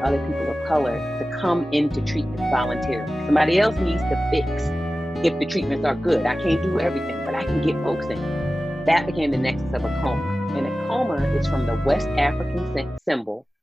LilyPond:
<<
  \new Staff \with { instrumentName = "Flute" } { \time 4/4 \key gis \phrygian \tempo 4 = 129 cis''8 cis''4 dis''2 r8 | r4 fis''8 cis''4 dis''4. | e''8 fis''4 d''2 r8 | r4 dis''8 cis''4 e''4 c''8~ |
c''8 c''4 d''2 r8 | r4 e''8 b'4 c''4. | cis''8 e''4 dis''2 r8 | }
  \new Staff \with { instrumentName = "Nylon-string guitar" } { \time 4/4 \key gis \phrygian << { <ais cis' g'>4 r8 <ais cis' g'>4. <ais cis' g'>4 | <fis b dis'>4 <fis b dis'>4 r8 <fis b dis'>4. | <fis a d'>4 r8 <b d' gis'>4. <b d' gis'>4 | <cis' e' gis'>8 r8 <cis' e' gis'>4 r8 <cis' e' gis'>4. |
<c' f' a'>4 r8 <f b d'>4. <f b d'>8 r8 | <e b d'>4 <e b d'>4 r8 <e d'>4. | <e a cis'>4. <a dis' fis'>4. <a dis' fis'>8 r8 | } \\ { dis2 ais,2 | gis,2 dis2 | b,2 e2 | a2 e2 |
d2 g,2 | c2 g,2 | fis,2 b,2 | } >> }
  \new Staff \with { instrumentName = "Upright bass" } { \clef bass \time 4/4 \key gis \phrygian dis,2 ais,,2 | gis,,2 dis,2 | b,,2 e,2 | a,,2 e,2 |
d,2 g,,2 | c,2 g,2 | fis,,2 b,,2 | }
>>